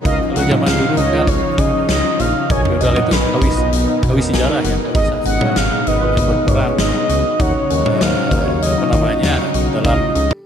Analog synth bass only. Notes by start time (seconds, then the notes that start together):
0.05 C#2
0.36 C#2
0.66 C#2
0.97 C#2
1.12 C#2
1.27 C#2
1.58 C#3
1.89 C#2
2.19 A#1
2.50 B1
2.81 B1
3.11 B1
3.42 B1
3.57 B1
3.73 B1
4.03 B2
4.34 B1
4.64 F#1
4.95 G#1
5.26 G#1
5.56 G#1
5.87 G#1
6.02 G#1
6.17 G#1
6.48 G#2
6.79 G#1
7.09 C#2
7.40 D#2
7.70 D#2
8.01 D#2
8.31 D#2
8.47 D#2
8.62 D#2
8.93 D#3
9.23 D#2
9.54 B1
9.85 C#2
10.15 C#2